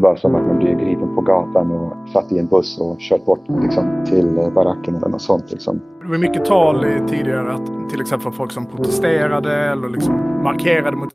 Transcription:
0.24 C3
0.28 G3
0.33 A3 E4
3.49 D3
3.53 F3
3.57 B3
3.62 D#4
3.68 E4
6.24 D4 F4
6.39 F4 A4
6.62 G4 B4
6.72 C3
6.76 G3
6.81 A3
6.85 E4
8.77 C3 G3
8.82 A3 F#4
8.91 G4
9.97 D3
10.01 F3
10.06 B3 E4

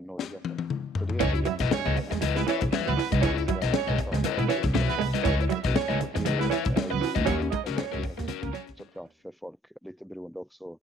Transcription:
0.19 snare
0.45 high tom
0.58 high tom
0.70 mid tom
0.95 floor tom
1.09 floor tom
1.20 C#2 E3 C#4 E4 B4 C#5 D#5, kick, closed hi-hat, muted conga
1.34 muted overdriven electric guitar stroke, closed hi-hat
1.45 F#3 E4 E5, muted overdriven electric guitar stroke, closed hi-hat, muted conga
1.59 B1 E4 B4 D#5, muted clean electric guitar stroke, kick, snare, closed hi-hat
1.71 C#4 C#5, muted overdriven electric guitar stroke, snare, high conga
1.85 C#2 G#3 E4 B4 D#5, closed hi-hat
1.96 muted clean electric guitar stroke, muted overdriven electric guitar stroke, open hi-hat, low conga
2.10 E2 G#3, muted overdriven electric guitar stroke, snare, closed hi-hat
2.21 C#2 E4 B4 D#5, muted clean electric guitar stroke, closed hi-hat, muted conga
2.35 G#3 B3 B4, muted overdriven electric guitar stroke, snare, closed hi-hat
2.47 E3 C#4 E4 B4 C#5 E5, snare, closed hi-hat, muted conga
2.61 B1, muted overdriven electric guitar stroke, kick, closed hi-hat
2.72 E4 B4 E5, muted clean electric guitar stroke, muted upright bass stroke, snare, high conga
2.86 C#2 F#3 B3 B4, closed hi-hat
2.97 E3, muted overdriven electric guitar stroke, snare, open hi-hat
3.12 C2 E4 B4 D#5, kick, closed hi-hat, high conga
3.21 C#2 E3 C#4 E4 B4 C#5 D#5, kick, closed hi-hat, muted conga
3.38 muted overdriven electric guitar stroke, closed hi-hat
3.48 F#3 E4 E5, muted overdriven electric guitar stroke, kick, closed hi-hat, muted conga
3.62 B1 E4 B4 D#5, muted clean electric guitar stroke, snare, closed hi-hat
3.73 C#4 C#5, muted overdriven electric guitar stroke, snare, high conga
3.87 B1 G#3 E4 B4 D#5, closed hi-hat
3.98 muted clean electric guitar stroke, muted overdriven electric guitar stroke, kick, closed hi-hat
4.12 C#2 G#3, muted overdriven electric guitar stroke, snare, closed hi-hat
4.24 E4 B4 D#5, muted clean electric guitar stroke, closed hi-hat, muted conga, low conga
4.37 B1 G#3 B3 B4, muted overdriven electric guitar stroke, closed hi-hat
4.48 E3 C#4 E4 B4 C#5 E5, snare, closed hi-hat, muted conga
4.63 C#2, muted overdriven electric guitar stroke, kick, snare, closed hi-hat
4.74 B1 E4 B4 E5, snare, high conga
4.88 B3 B4, snare, closed hi-hat
4.99 C2 G#3, muted overdriven electric guitar stroke, open hi-hat
5.14 E4 B4 D#5, snare, closed hi-hat, high conga
5.23 C#2 E3 C#4 E4 B4 C#5 D#5, kick, closed hi-hat, muted conga
5.40 muted overdriven electric guitar stroke, closed hi-hat
5.49 F#3 E4 E5, muted overdriven electric guitar stroke, closed hi-hat, muted conga
5.63 B1 E4 B4 D#5, muted clean electric guitar stroke, kick, snare, closed hi-hat
5.75 C#4 C#5, muted overdriven electric guitar stroke, snare, high conga
5.89 C#2 G#3 E4 B4 D#5, closed hi-hat
6.00 muted overdriven electric guitar stroke, muted clean electric guitar stroke, closed hi-hat, low conga
6.14 E2 G#3, muted overdriven electric guitar stroke, snare, closed hi-hat
6.25 C#2 E4 B4 D#5, muted clean electric guitar stroke, closed hi-hat, muted conga
6.39 G#3 B3 B4, muted overdriven electric guitar stroke, snare, closed hi-hat
6.49 E3 C#4 E4 B4 C#5 E5, snare, closed hi-hat, muted conga
6.65 B1, muted overdriven electric guitar stroke, kick, closed hi-hat
6.76 muted overdriven electric guitar stroke, muted clean electric guitar stroke, muted upright bass stroke, snare, high conga
6.88 C#2 F#3 B3 B4, muted overdriven electric guitar stroke
7.01 E3, snare, open hi-hat
7.15 D2 E4 B4 D#5, kick, closed hi-hat, high conga
7.25 D#2 F#3 C#4 F#4 A#4 C#5, kick, closed hi-hat, muted conga
7.42 muted overdriven electric guitar stroke, closed hi-hat
7.50 G#3 D#4 D#5, muted overdriven electric guitar stroke, kick, closed hi-hat, muted conga
7.66 C#2 C#4 F#4 A#4, muted clean electric guitar stroke, snare, closed hi-hat
7.76 C#4 C#5, muted overdriven electric guitar stroke, snare, high conga
7.92 C#2 G#3 C#4 F#4 A#4, closed hi-hat
8.03 muted clean electric guitar stroke, muted overdriven electric guitar stroke, kick, open hi-hat
8.18 D#2 A#3, muted overdriven electric guitar stroke, snare, closed hi-hat
8.28 C#4 F#4 A#4, muted clean electric guitar stroke, closed hi-hat, muted conga, low conga
8.41 C#2 A#3 A#4, muted overdriven electric guitar stroke, kick, closed hi-hat
8.52 F#3 C#4 F#4 C#5, snare, closed hi-hat, muted conga
8.67 D#2, muted overdriven electric guitar stroke, kick, snare, closed hi-hat
8.79 C#4 F#4 C#5, snare, high conga
8.92 C#2 A#3 A#4, snare, closed hi-hat
9.05 D#2 A#3, muted overdriven electric guitar stroke, open hi-hat
9.18 D2 C#4 F#4 A#4, snare, high conga

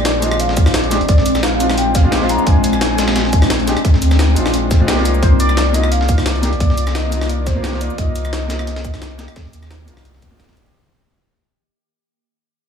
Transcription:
Already playing: A#1 G#3 C4 D4 G4 D5
0.05 snare, closed hi-hat
0.20 G#3 C4 D4 D#5, closed hi-hat, cabasa
0.25 F4
0.32 cross-stick
0.40 F5, closed hi-hat
0.49 snare
0.57 kick, closed hi-hat, cabasa
0.66 cross-stick, snare
0.74 D5, snare, closed hi-hat
0.84 closed hi-hat
0.90 G#3 C4 D4 G4, snare, closed hi-hat, cabasa
1.01 G#1, closed hi-hat
1.09 A#1 D5, kick, closed hi-hat
1.18 snare
1.26 closed hi-hat, cabasa
1.35 cross-stick, snare, cabasa
1.43 F5, snare, closed hi-hat
1.58 G#3 C4 D4, closed hi-hat, cabasa
1.63 F4
1.70 cross-stick, snare
1.78 G5, closed hi-hat
1.95 F5, kick, snare, closed hi-hat, cabasa
2.03 G#3 C4 D4 F4
2.11 G#3 C4 D4 G4, snare, closed hi-hat
2.19 G#3 C4 D4, snare
2.24 F4
2.29 A#5, closed hi-hat, cabasa
2.39 cabasa
2.47 A#1 G#5, kick, closed hi-hat
2.64 closed hi-hat, cabasa
2.73 cross-stick, cabasa
2.81 snare, closed hi-hat
2.96 G#3 C4 D4, snare, closed hi-hat, cabasa
3.01 F4
3.08 cross-stick, snare, closed hi-hat
3.16 snare, closed hi-hat
3.25 snare
3.33 kick, closed hi-hat, cabasa
3.42 cross-stick, snare
3.50 snare, closed hi-hat
3.59 closed hi-hat
3.66 G#3 C4 D4 G4, snare, closed hi-hat, cabasa
3.77 cross-stick, closed hi-hat
3.85 kick, closed hi-hat
3.94 snare
4.02 D2, closed hi-hat, cabasa
4.11 cross-stick, snare, cabasa
4.19 snare, closed hi-hat
4.34 A#1 G#3 C4 D4, closed hi-hat, cabasa
4.39 F4
4.46 cross-stick, snare
4.54 closed hi-hat
4.71 G#1, kick, snare, closed hi-hat, cabasa
4.79 G#3 C4 D4 F4
4.87 C2 G#3 C4 D4 G4, snare, closed hi-hat
4.95 A#3 D4 D#4, snare
5.00 F4
5.05 D#3 A#3 F4 D6, closed hi-hat, cabasa
5.15 cabasa
5.22 C2 C5, kick, closed hi-hat
5.40 D5, closed hi-hat, cabasa
5.49 cross-stick, cabasa
5.57 snare, closed hi-hat
5.72 A#3 D4 D#4 D#5, closed hi-hat, cabasa
5.77 F4
5.84 cross-stick
5.92 F5, closed hi-hat
6.01 snare
6.09 kick, closed hi-hat, cabasa
6.18 cross-stick, snare
6.26 D5, snare, closed hi-hat
6.36 closed hi-hat
6.42 A#3 D4 D#4 G4, snare, closed hi-hat, cabasa
6.52 A#1, closed hi-hat
6.60 C2 D5, kick, closed hi-hat
6.70 snare
6.78 closed hi-hat, cabasa
6.87 cross-stick, snare, cabasa
6.95 D#5, snare, closed hi-hat
7.10 A#3 D4 D#4, closed hi-hat, cabasa
7.15 F4
7.21 cross-stick, snare
7.29 D5, closed hi-hat
7.47 C5, kick, snare, closed hi-hat, cabasa
7.54 A#3 D4 D#4 F4
7.63 A#3 D4 D#4 G4, snare, closed hi-hat
7.71 A#3 C4 D#4, snare
7.76 F4
7.81 G4 D5, closed hi-hat, cabasa
7.90 cabasa
7.98 C2 D#5, kick, closed hi-hat
8.16 closed hi-hat, cabasa
8.25 cross-stick, cabasa
8.33 snare, closed hi-hat
8.48 A#3 C4 D#4, snare, closed hi-hat, cabasa
8.53 F4
8.59 cross-stick, closed hi-hat
8.67 snare, closed hi-hat
8.76 snare, closed hi-hat
8.85 kick, closed hi-hat, cabasa
8.94 cross-stick, snare, closed hi-hat
9.02 snare, closed hi-hat
9.11 closed hi-hat
9.18 A#3 D4 D#4 G4, snare, closed hi-hat, cabasa
9.28 cross-stick, closed hi-hat
9.36 kick, snare, closed hi-hat
9.45 snare
9.53 D#2, closed hi-hat, cabasa
9.63 cross-stick, snare, cabasa
9.71 snare, closed hi-hat
9.85 C2 A#3 D4 D#4, closed hi-hat, cabasa
9.90 F4
9.97 cross-stick, snare
10.05 closed hi-hat
10.14 snare
10.22 kick, closed hi-hat, cabasa
10.30 A#3 D4 D#4 F4
10.40 snare, closed hi-hat
10.44 A#3, snare, closed hi-hat
10.48 D4 D#4 F4, kick, snare, closed hi-hat
10.53 A#3 D4, snare, closed hi-hat
10.57 G1 D#4 G4, closed hi-hat, cabasa
10.66 C2, cabasa

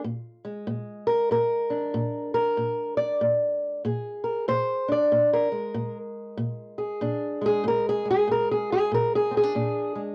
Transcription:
0.04 A#2
0.45 G#3
0.67 A#2
1.07 A#4
1.31 A#2 A#4
1.70 D4
1.94 A#2
2.34 A#4
2.57 A#2
2.97 D5
3.21 A#2
3.85 A#2 G#4
4.24 A#4
4.48 A#2 C5
4.88 D4 D5
5.12 A#2
5.33 A#4
5.52 G#3
5.74 A#2
6.37 A#2
6.78 G#4
7.01 A#2 D4
7.42 G#3
7.46 G#4
7.64 A#2
7.68 A#4
7.89 G#4
8.05 G#3
8.11 G#4
8.28 A#2 A#4
8.52 G#4
8.73 G#4
8.92 A#2 A#4
9.16 G#4
9.31 C4
9.37 G#4
9.44 D4
9.55 A#2 D4
9.96 G#3

